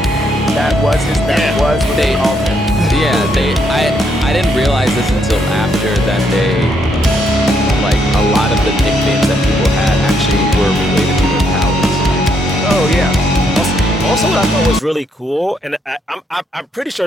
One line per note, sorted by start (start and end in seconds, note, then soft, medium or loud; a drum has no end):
0.00 0.45 G#5 medium
0.00 open hi-hat medium
0.04 0.45 C#1 loud
0.04 0.48 C#2 medium
0.04 0.48 G#2 medium
0.04 0.49 C#3 medium
0.04 kick loud
0.48 0.69 D#1 medium
0.48 0.69 D#2 medium
0.48 0.70 A#2 medium
0.48 0.70 D#3 medium
0.48 0.95 E5 medium
0.48 snare loud
0.48 open hi-hat soft
0.70 0.91 C#1 medium
0.70 0.88 C#2 medium
0.70 0.88 G#2 medium
0.70 kick medium
0.92 1.13 C#1 medium
0.92 1.13 C#2 medium
0.92 1.14 G#2 loud
0.92 1.14 C#3 medium
0.92 kick medium
0.92 open hi-hat soft
0.96 1.17 F#5 medium
1.05 snare soft
1.14 1.35 C#1 medium
1.14 1.32 C#2 medium
1.14 1.32 G#2 medium
1.14 1.37 E5 medium
1.14 kick medium
1.36 1.56 G#1 medium
1.36 1.57 G#2 medium
1.36 1.58 D#3 medium
1.36 1.58 G#3 loud
1.36 1.82 E5 medium
1.36 snare loud
1.36 open hi-hat medium
1.58 1.79 C#1 medium
1.58 1.76 C#2 medium
1.58 1.76 G#2 medium
1.58 kick medium
1.80 2.01 C#1 medium
1.80 2.01 C#2 medium
1.80 2.02 G#2 medium
1.80 2.01 C#3 loud
1.80 kick loud
1.80 open hi-hat medium
1.84 2.50 E5 medium
2.01 2.23 F#1 medium
2.01 2.23 F#2 medium
2.01 2.24 C#3 medium
2.01 2.24 F#3 medium
2.01 kick medium
2.23 2.44 C#1 medium
2.23 2.41 C#2 medium
2.23 2.42 G#2 medium
2.23 snare loud
2.23 open hi-hat medium
2.45 2.67 G#1 medium
2.45 2.67 G#2 medium
2.45 2.67 D#3 medium
2.45 2.67 G#3 loud
2.45 kick loud
2.51 2.93 G#5 loud
2.67 2.88 C#1 medium
2.67 2.85 C#2 medium
2.67 2.86 G#2 medium
2.67 kick medium
2.67 open hi-hat medium
2.90 3.09 D#1 medium
2.90 3.11 D#2 medium
2.90 3.12 A#2 medium
2.90 3.12 D#3 medium
2.90 kick loud
2.95 3.33 C#6 loud
3.10 3.31 C#1 medium
3.10 3.30 C#2 medium
3.10 3.30 G#2 medium
3.10 snare loud
3.10 open hi-hat medium
3.34 3.54 F#1 medium
3.34 3.55 F#2 medium
3.34 3.56 C#3 medium
3.34 3.56 F#3 loud
3.34 kick loud
3.56 3.96 C#1 medium
3.56 3.99 C#2 medium
3.56 3.99 G#2 loud
3.56 4.00 C#3 loud
3.56 4.01 E5 medium
3.56 kick loud
3.56 open hi-hat medium
3.96 4.18 D#1 medium
3.96 4.20 D#2 medium
3.96 4.21 A#2 medium
3.96 4.44 F#5 medium
3.96 snare loud
3.96 open hi-hat medium
4.01 4.21 D#3 medium
4.21 4.42 C#1 medium
4.21 4.38 C#2 medium
4.21 4.39 G#2 medium
4.21 kick medium
4.42 4.64 C#1 medium
4.42 4.63 C#2 medium
4.42 4.63 G#2 loud
4.42 4.64 C#3 loud
4.42 4.65 E5 medium
4.42 kick loud
4.42 open hi-hat soft
4.64 4.85 C#1 medium
4.64 4.82 C#2 medium
4.64 4.82 G#2 medium
4.64 5.10 F#5 loud
4.64 kick medium
4.86 5.07 G#1 medium
4.86 5.07 G#2 medium
4.86 5.08 D#3 medium
4.86 5.08 G#3 medium
4.86 snare loud
4.86 open hi-hat medium
5.08 5.29 C#1 medium
5.08 5.26 C#2 medium
5.08 5.26 G#2 medium
5.08 6.57 C#5 medium
5.08 kick medium
5.30 5.71 F#1 loud
5.30 5.73 F#2 medium
5.30 5.74 C#3 medium
5.30 5.74 F#3 medium
5.30 kick loud
5.30 open hi-hat medium
5.73 5.94 G#1 medium
5.73 5.94 G#2 medium
5.73 5.95 D#3 medium
5.73 5.95 G#3 medium
5.73 snare loud
5.73 open hi-hat medium
5.95 6.57 B1 medium
5.95 6.60 B2 medium
5.95 6.60 F#3 medium
5.95 6.61 B3 medium
5.95 kick medium
6.18 snare medium
6.29 snare medium
6.39 high tom medium
6.51 high tom medium
6.60 7.01 E1 medium
6.60 7.03 E2 medium
6.60 7.04 B2 medium
6.60 7.05 E3 loud
6.60 mid tom medium
6.72 mid tom medium
6.84 floor tom medium
6.94 floor tom medium
7.03 7.18 C#1 loud
7.03 7.72 C#2 medium
7.03 7.69 G#2 medium
7.03 7.69 C#3 medium
7.03 13.74 C#4 medium
7.03 13.74 G#4 medium
7.03 7.25 E5 medium
7.03 10.50 E5 medium
7.03 kick loud
7.03 crash loud
7.03 crash medium
7.26 7.40 C#1 medium
7.26 7.49 E5 medium
7.26 crash medium
7.47 7.76 C#1 medium
7.47 7.69 G#5 medium
7.47 snare loud
7.47 crash medium
7.59 snare soft
7.69 8.32 C#2 medium
7.69 8.34 G#2 medium
7.69 8.34 C#3 medium
7.69 8.15 F#5 medium
7.69 kick medium
7.69 crash medium
7.91 8.19 C#2 medium
7.91 kick loud
7.91 crash medium
8.13 8.37 G#5 loud
8.13 kick medium
8.13 crash medium
8.33 8.62 C#1 medium
8.33 8.75 C#2 medium
8.33 8.77 G#2 medium
8.33 8.78 C#3 loud
8.33 snare loud
8.33 crash medium
8.38 8.59 G#5 medium
8.57 8.77 C#2 medium
8.57 8.78 G#2 medium
8.57 8.77 C#3 loud
8.57 8.80 F#5 medium
8.57 kick medium
8.57 crash medium
8.76 9.06 C#1 loud
8.76 9.41 C#2 medium
8.76 9.42 G#2 medium
8.76 kick loud
8.76 crash medium
8.80 9.41 C#3 loud
8.80 9.21 E5 loud
9.01 crash medium
9.21 9.35 C#1 medium
9.21 10.13 C#5 medium
9.21 snare loud
9.21 crash medium
9.33 snare soft
9.42 9.57 C#1 medium
9.42 10.06 C#2 medium
9.42 10.08 G#2 medium
9.42 10.07 C#3 medium
9.42 kick medium
9.42 crash medium
9.65 9.79 C#1 loud
9.65 kick loud
9.65 crash medium
9.87 10.01 F#1 medium
9.87 kick medium
9.87 crash medium
10.08 10.36 G#1 loud
10.08 10.50 C#2 medium
10.08 10.52 G#2 medium
10.08 10.53 C#3 medium
10.08 snare loud
10.08 crash medium
10.13 10.56 G#5 medium
10.30 10.52 C#2 medium
10.30 10.52 G#2 medium
10.30 10.51 C#3 medium
10.30 kick medium
10.30 crash medium
10.50 10.66 F#1 loud
10.50 11.19 F#2 loud
10.50 11.17 C#3 loud
10.50 13.74 F#3 medium
10.50 kick loud
10.50 crash medium
10.55 11.16 F#3 loud
10.55 11.16 F#5 loud
10.74 10.88 F#1 medium
10.74 crash medium
10.95 11.23 F#1 medium
10.95 snare loud
10.95 crash medium
11.09 snare soft
11.16 11.81 F#2 medium
11.16 11.82 C#3 medium
11.16 11.81 F#3 medium
11.16 kick medium
11.16 crash medium
11.23 11.43 A#5 loud
11.40 11.67 F#2 loud
11.40 kick loud
11.40 crash medium
11.46 11.65 G#5 medium
11.62 kick medium
11.62 crash medium
11.67 12.09 A#5 loud
11.82 12.10 F#1 loud
11.82 12.25 F#2 medium
11.82 12.26 C#3 medium
11.82 12.26 F#3 medium
11.82 snare loud
11.82 crash loud
12.05 12.26 C#3 medium
12.05 12.25 F#3 medium
12.05 kick medium
12.05 crash medium
12.09 12.25 F#2 medium
12.09 12.30 G#5 medium
12.26 12.54 F#1 loud
12.26 12.90 F#2 medium
12.26 12.91 C#3 loud
12.26 12.91 F#3 loud
12.26 kick loud
12.26 crash medium
12.31 12.51 F#5 loud
12.49 crash medium
12.54 13.18 F#5 medium
12.70 12.84 F#1 medium
12.70 snare loud
12.70 crash loud
12.82 snare soft
12.92 13.06 F#1 medium
12.92 13.56 F#2 medium
12.92 13.56 C#3 medium
12.92 13.55 F#3 medium
12.92 kick medium
12.92 crash medium
13.14 13.27 F#1 medium
13.14 kick loud
13.14 crash medium
13.19 13.38 G#5 medium
13.35 13.49 B1 medium
13.35 kick medium
13.35 crash medium
13.40 13.60 F#5 loud
13.56 13.70 F#1 medium
13.56 13.77 F#2 medium
13.56 13.78 C#3 medium
13.56 snare loud
13.56 crash medium
13.61 13.79 F#3 medium
13.61 13.90 A5 loud
13.77 13.92 A1 medium
13.77 14.41 A2 loud
13.77 14.44 E3 medium
13.77 14.79 A3 medium
13.77 14.79 E4 medium
13.77 14.79 B4 medium
13.77 kick loud
13.77 crash medium
13.82 14.45 A3 loud
14.00 14.13 A1 loud
14.00 crash medium
14.05 14.24 G#5 loud
14.21 14.35 A1 medium
14.21 crash medium
14.26 14.64 A5 loud
14.41 14.69 A1 medium
14.41 14.79 A2 medium
14.41 14.79 E3 medium
14.41 14.79 A3 medium
14.41 snare loud
14.41 crash medium
14.55 snare soft
14.65 kick medium
14.65 crash medium
14.71 14.79 C#6 loud